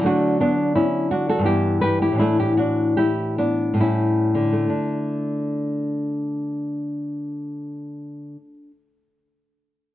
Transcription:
\new Staff \with { instrumentName = "Nylon-string guitar" } { \time 3/4 \key d \major \tempo 4 = 68 << { <d' fis'>8 <b d'>8 <cis' e'>8 <d' fis'>16 <fis' a'>16 <e' g'>8 <g' b'>16 <e' g'>16 | <a e'>16 <e' g'>16 <d' fis'>8 <e' g'>8 <b d'>8 <cis' e'>4 | <d a d'>2.~ | <d a d'>2. | } \\ { <d fis a>2 <g, e b>4 | <a, e d'>2 <a, g>4 | r2. | r2. | } >> }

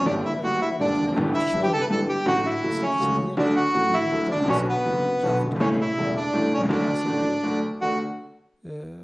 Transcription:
<<
  \new Staff \with { instrumentName = "Bandoneon" } { \time 3/4 \key d \major \tempo 4 = 163 d'8 e'8 fis'8 e'8 d'8. r16 | r8 e'8. g'16 a'16 b'16 a'8 g'8 | fis'8 e'4 cis'4 r8 | d'8 fis'4 e'4 d'8 |
cis'8 b2 r8 | cis'8 e'4 d'4 cis'8 | d'2~ d'8 r8 | fis'8 r2 r8 | }
  \new Staff \with { instrumentName = "Grand piano" } { \clef bass \time 3/4 \key d \major <g,, g, d g bes g'>8 r8 <d, d g bes g'>8 r8 <g,, g, d g bes g'>8 r32 e,32 f,32 fis,32 | <g,, g, e g b g'>8 r8 <g,, g, e g b g'>8 r8 <g,, g, e g b g'>8 r8 | <a,, a, d fis a fis'>8 r8 <fis, cis fis a fis'>8 r8 <cis, cis fis a fis'>8 r8 | <d, d fis a fis'>8 r8 <a,, a, d fis a fis'>8 r8 <d, d fis a fis'>8 r32 gis,,32 a,,32 bes,,32 |
<b,, b, d fis b fis'>8 r8 <fis,, fis, d fis b fis'>8 r8 <b,, b, d fis b fis'>8 r32 fis,,32 g,,32 gis,,32 | <a,, a, cis g a e'>8 r8 <e,, e, cis g a e'>8 r8 <a,, a, cis g a e'>8 r32 b,,32 c,32 cis,32 | <d, d fis a fis'>8 r8 <a,, a, d fis a fis'>8 r8 <d, d fis a fis'>8 r8 | <d, a d' fis'>8 r2 r8 | }
  \new Staff \with { instrumentName = "Upright bass" } { \clef bass \time 3/4 \key d \major g,,16. r8 r32 d,16. r8 r32 g,,16. r16 e,,32 f,,32 fis,,32 | g,,16. r8 r32 g,,16. r8 r32 g,,16. r8 r32 | a,,16. r8 r32 fis,,16. r8 r32 cis,16. r8 r32 | d,16. r8 r32 a,,16. r8 r32 d,16. r16 gis,,32 a,,32 bes,,32 |
b,,16. r8 r32 fis,,16. r8 r32 b,,16. r16 fis,,32 g,,32 gis,,32 | a,,16. r8 r32 e,,16. r8 r32 a,,16. r16 b,,32 c,32 cis,32 | d,16. r8 r32 a,,16. r8 r32 d,16. r8 r32 | d,8 r2 r8 | }
>>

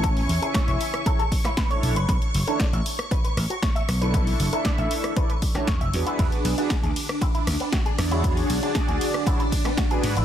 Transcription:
<<
  \new Staff \with { instrumentName = "String machine" } { \time 4/4 \key e \mixolydian \tempo 4 = 117 cis'''1~ | cis'''1~ | cis'''1 | d'1~ |
d'1 | }
  \new Staff \with { instrumentName = "Clean electric guitar" } { \time 4/4 \key e \mixolydian a'16 r8 gis'16 cis''16 cis''16 r8 a'16 a'16 r16 e'16 b'16 cis''16 r16 b'16 | b'16 r8 a'16 d''16 e''16 r8 b'16 b'16 r16 fis'16 cis''16 e''16 r16 b'16 | b'16 r8 a'16 d''16 e''16 r8 b'16 b'16 r16 fis'16 cis''16 e''16 r16 e'16 | e'16 r8 d'16 gis'16 gis'16 r8 e'16 e'16 r16 b16 fis'16 gis'16 r16 e'16 |
e'16 r8 d'16 gis'16 gis'16 r8 e'16 e'16 r16 b16 fis'16 gis'16 r16 e'16 | }
  \new Staff \with { instrumentName = "Analog polysynth" } { \time 4/4 \key e \mixolydian <cis' e' cis'' gis''>8. <cis' e' e'' gis''>4~ <cis' e' e'' gis''>16 <cis' e' gis' cis''>16 r4 <d' e' a' cis''>8 r16 | r8. <d' e' a' cis''>16 r2 r8. <d' e' a'>16~ | <d' e' a'>8. <d' e' a' e''>4~ <d' e' a' e''>16 <d' a' d''>16 r8 <d' e' a' cis''>16 r8 <d' fis' gis' b'>8~ | <d' fis' gis' b'>8. <d' fis' gis' b'>16 r2 r8. <d' fis' gis' cis''>16~ |
<d' fis' gis' cis''>8. <d' fis' gis' d''>4~ <d' fis' gis' d''>16 <d' fis' gis' cis''>16 r4 <d' fis' gis' b'>8 r16 | }
  \new Staff \with { instrumentName = "Slap bass" } { \clef bass \time 4/4 \key e \mixolydian a,,16 r16 e,16 r8 e,,16 r2 b,,16 fis,,16 | b,,16 r16 fis,,16 r8 a,,16 r4 a,,16 r8. b,,8~ | b,,16 r16 fis,,16 r8 a,,16 r4. e,16 fis,,16 e,16 r16 | e,16 r16 b,,16 r8 d,16 r4 d,16 r8. e,8~ |
e,16 r16 b,,16 r8 d,16 r2 gis,16 b,,16 | }
  \new DrumStaff \with { instrumentName = "Drums" } \drummode { \time 4/4 <hh bd>16 hho16 hho16 hh16 <hh bd sn>16 hh16 hho16 <hh ss>16 <hh bd>16 hh16 <hho bd>16 <hh ss sn>16 <hh bd sn>16 hh16 hho16 hh16 | <hh bd>16 hh16 hho16 hh16 <hh bd sn>16 hh16 hho16 <hh ss>16 <hh bd>16 hh16 <hho ss>16 hh16 <hh bd sn>16 hh16 <hho ss>16 hh16 | <hh bd>16 hho16 hho16 hh16 <hh bd sn>16 hh16 hho16 <hh ss>16 <hh bd>16 hh16 <hho bd>16 <hh ss sn>16 <hh bd sn>16 hh16 hho16 hh16 | <hh bd cymr>16 hh16 <hho cymr>16 hh16 <hh bd cymr sn>16 hh16 <hho cymr>16 <hh ss>16 <hh bd cymr>16 hh16 <hho cymr ss>16 hh16 <hh bd sn>16 hh16 <hho cymr ss>16 hh16 |
<hh bd cymr>16 hho16 <hho cymr>16 hh16 <hh bd sn>16 hh16 <hho cymr>16 <hh ss>16 <hh bd cymr>16 hh16 <hho bd cymr>16 <hh ss sn>16 <hh bd cymr sn>16 hh16 <hho cymr>16 hh16 | }
>>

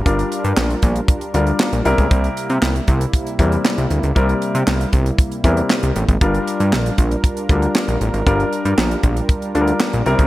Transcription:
<<
  \new Staff \with { instrumentName = "Grand piano" } { \time 4/4 \key g \dorian \tempo 4 = 117 <g d' f' bes'>4. r4 <g d' f' bes'>4 <g c' e' bes'>8~ | <g c' e' bes'>4 r4. <g c' e' bes'>4 r8 | <g c' e' bes'>4. r4 <g c' e' bes'>4 r8 | <g d' f' bes'>4. r4 <g d' f' bes'>4 r8 |
<g d' f' bes'>4. r4 <g d' f' a' bes'>4 <g c' e' bes'>8 | }
  \new Staff \with { instrumentName = "Analog synth pad" } { \time 4/4 \key g \dorian <g d' f' bes'>2.~ <g d' f' bes'>8 <c g bes e'>8~ | <c g bes e'>1~ | <c g bes e'>1 | <g d' f' bes'>1~ |
<g d' f' bes'>2.~ <g d' f' bes'>8 <c bes e'>8 | }
  \new Staff \with { instrumentName = "Analog synth bass" } { \clef bass \time 4/4 \key g \dorian g,,8 r16 g,16 bes,,8 bes,,8 r8 d,8 r16 bes,,16 c,16 cis,16 | c,8 r16 c16 c,8 c,8 r8 e,8 r16 c,16 d,16 cis,16 | c,8 r16 c16 c,8 c,8 r8 e,8 r16 c,16 a,,16 aes,,16 | g,,8 r16 g,16 bes,,8 bes,,8 r8 d,8 r16 bes,,16 a,,16 aes,,16 |
g,,8 r16 g,16 bes,,8 bes,,8 r8 d,8 r16 bes,,16 c,16 cis,16 | }
  \new DrumStaff \with { instrumentName = "Drums" } \drummode { \time 4/4 <hh bd>16 hh16 hh16 hh16 <hc sn>16 hh16 <hh bd>16 hh16 <hh bd>16 hh16 hh16 hh16 <hc sn>16 hh16 hh16 <hh bd>16 | <hh bd>16 hh16 hh16 hh16 <hc sn>16 hh16 <hh bd>16 hh16 <hh bd>16 hh16 <hh bd>16 hh16 <hc sn>16 hh16 hh16 hh16 | <hh bd>16 hh16 hh16 hh16 <hc sn>16 hh16 <hh bd>16 hh16 <hh bd>16 hh16 <hh bd>16 hh16 <hc sn>16 hh16 hh16 <hh bd>16 | <hh bd>16 hh16 hh16 hh16 <hc sn>16 hh16 <hh bd>16 hh16 <hh bd>16 hh16 <hh bd>16 hh16 <hc sn>16 hh16 hh16 hh16 |
<hh bd>16 hh16 hh16 hh16 <hc sn>16 hh16 <hh bd>16 hh16 <hh bd>16 hh16 hh16 hh16 <hc sn>16 hh16 hh16 <hh bd>16 | }
>>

